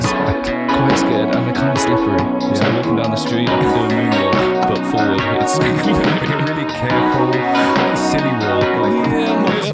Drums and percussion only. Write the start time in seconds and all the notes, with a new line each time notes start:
0.04 kick, closed hi-hat, tambourine
0.26 tambourine
0.47 closed hi-hat
0.69 tambourine
0.90 snare, closed hi-hat, tambourine
1.12 tambourine
1.33 snare, closed hi-hat
1.55 tambourine
1.76 kick, closed hi-hat, tambourine
1.98 tambourine
2.18 kick, closed hi-hat
2.40 tambourine
2.61 snare, closed hi-hat, tambourine
2.83 closed hi-hat, tambourine
3.04 closed hi-hat
3.26 tambourine
3.47 kick, closed hi-hat, tambourine
3.69 tambourine
3.90 closed hi-hat
4.12 tambourine
4.33 snare, closed hi-hat, tambourine
4.55 tambourine
4.76 closed hi-hat
4.97 tambourine
5.18 kick, closed hi-hat, tambourine
5.40 tambourine
5.61 kick, closed hi-hat
5.83 tambourine
6.04 snare, closed hi-hat, tambourine
6.26 snare, closed hi-hat, tambourine
6.47 closed hi-hat
6.69 tambourine
6.90 kick, closed hi-hat, tambourine
7.12 tambourine
7.33 closed hi-hat
7.55 tambourine
7.76 snare, closed hi-hat, tambourine
7.98 tambourine
8.19 closed hi-hat
8.41 tambourine
8.61 kick, closed hi-hat, tambourine
8.83 tambourine
9.04 kick, closed hi-hat
9.26 tambourine
9.47 snare, closed hi-hat, tambourine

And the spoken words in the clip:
sad. Quite scared, and they're kind of slippery. Yeah. So walking down the street, I can do a moonwalk, but forward. It's Like a really careful, silly walk, like Yeah, Monty yeah.